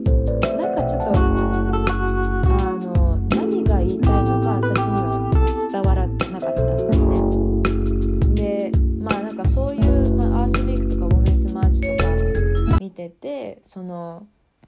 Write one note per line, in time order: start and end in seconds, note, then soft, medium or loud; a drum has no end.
0.00 0.72 A3 medium
0.00 0.74 C4 medium
0.00 0.75 E4 medium
0.00 0.76 G4 medium
0.00 0.29 B4 medium
0.05 0.38 A1 medium
0.05 0.27 A4 soft
0.05 0.26 C5 medium
0.05 kick medium
0.05 shaker soft
0.27 0.42 B4 medium
0.27 0.42 D5 medium
0.27 shaker soft
0.42 0.62 C5 medium
0.42 0.62 E5 medium
0.42 cross-stick loud
0.42 closed hi-hat medium
0.42 shaker medium
0.62 0.78 D5 medium
0.62 0.78 F#5 medium
0.62 shaker soft
0.78 0.96 B1 medium
0.78 0.99 E5 soft
0.78 0.98 G5 medium
0.78 shaker soft
1.00 1.34 F#5 soft
1.00 1.34 A5 medium
1.00 shaker soft
1.11 2.39 F#1 loud
1.11 3.25 A3 medium
1.11 3.27 C#4 medium
1.11 kick medium
1.15 3.28 E4 medium
1.15 1.69 F#4 loud
1.15 3.29 F#4 medium
1.15 closed hi-hat medium
1.15 shaker medium
1.21 3.30 G#4 medium
1.37 shaker soft
1.53 shaker soft
1.73 1.86 A4 medium
1.87 2.41 F#4 medium
1.87 cross-stick loud
1.87 closed hi-hat medium
1.87 shaker medium
2.08 shaker soft
2.23 shaker soft
2.43 2.57 A1 medium
2.43 2.77 F#4 medium
2.43 kick loud
2.43 shaker soft
2.59 closed hi-hat medium
2.59 shaker medium
2.81 shaker soft
2.95 3.27 F#1 medium
2.95 kick medium
2.95 shaker soft
3.30 4.03 A3 medium
3.30 4.03 C#4 medium
3.30 4.03 E4 medium
3.30 4.05 F#4 medium
3.30 cross-stick loud
3.30 closed hi-hat medium
3.30 shaker medium
3.35 3.40 G#4 soft
3.41 4.08 A4 medium
3.51 shaker soft
3.66 3.85 G#1 medium
3.66 kick medium
3.66 shaker soft
3.89 shaker soft
3.99 5.28 A1 medium
3.99 6.87 B3 medium
3.99 6.88 C4 medium
3.99 kick medium
4.04 6.89 E4 medium
4.04 4.58 G4 medium
4.04 6.18 G4 medium
4.04 closed hi-hat medium
4.04 shaker medium
4.09 6.19 A4 medium
4.26 shaker soft
4.42 shaker soft
4.63 4.75 B4 medium
4.76 5.30 G4 medium
4.76 cross-stick loud
4.76 closed hi-hat medium
4.76 shaker medium
4.96 shaker soft
5.12 shaker soft
5.32 5.46 C2 medium
5.32 5.67 A4 medium
5.32 kick loud
5.32 shaker soft
5.47 closed hi-hat medium
5.47 shaker medium
5.69 shaker soft
5.83 6.16 A1 medium
5.83 kick medium
5.83 shaker soft
6.20 cross-stick loud
6.20 closed hi-hat medium
6.20 shaker medium
6.40 6.56 C5 medium
6.40 6.56 E5 medium
6.40 shaker soft
6.56 6.74 B1 medium
6.56 6.77 A4 medium
6.56 6.77 C5 medium
6.56 shaker soft
6.78 6.94 F#4 soft
6.78 7.12 A4 medium
6.78 shaker soft
6.89 9.76 A3 medium
6.89 9.77 C#4 medium
6.89 kick medium
6.93 8.18 F#1 loud
6.93 9.78 E4 medium
6.93 9.79 F#4 medium
6.93 closed hi-hat medium
6.93 shaker medium
6.98 9.80 G#4 medium
7.15 shaker soft
7.31 shaker soft
7.65 cross-stick loud
7.65 closed hi-hat medium
7.65 shaker medium
7.86 shaker medium
8.02 shaker soft
8.22 8.35 A1 medium
8.22 kick medium
8.22 shaker soft
8.37 closed hi-hat medium
8.37 shaker medium
8.59 shaker soft
8.73 9.05 F#1 medium
8.73 kick medium
8.73 shaker soft
9.09 cross-stick loud
9.09 closed hi-hat medium
9.09 shaker medium
9.30 shaker soft
9.45 9.63 G#1 medium
9.45 kick medium
9.45 shaker soft
9.68 shaker soft
9.78 11.07 F#1 loud
9.78 12.65 A3 medium
9.78 12.66 C#4 medium
9.78 kick medium
9.83 12.68 E4 medium
9.83 12.69 F#4 medium
9.83 closed hi-hat medium
9.83 shaker medium
9.88 12.70 B4 medium
10.04 shaker soft
10.21 shaker soft
10.38 shaker soft
10.54 cross-stick loud
10.54 closed hi-hat medium
10.54 shaker medium
10.75 shaker soft
10.91 shaker soft
11.11 11.25 A1 medium
11.11 kick loud
11.26 kick medium
11.26 closed hi-hat medium
11.26 shaker medium
11.48 shaker soft
11.62 11.94 F#1 medium
11.62 kick medium
11.62 shaker soft
11.83 11.97 C#5 medium
11.83 shaker soft
11.98 12.31 E1 medium
11.98 12.33 A4 medium
11.98 cross-stick loud
11.98 closed hi-hat medium
11.98 shaker medium
12.18 shaker medium
12.35 12.67 F1 medium
12.35 12.54 G#4 medium
12.35 shaker soft
12.55 12.79 E4 medium
12.55 shaker soft
12.67 12.79 F#1 loud
12.67 12.79 A3 medium
12.67 12.79 C#4 medium
12.67 12.79 F#5 medium
12.67 12.79 G#5 medium
12.67 12.79 E6 medium
12.67 kick loud
12.71 12.79 E4 medium
12.71 12.79 E4 loud
12.71 12.79 F#4 medium
12.71 shaker medium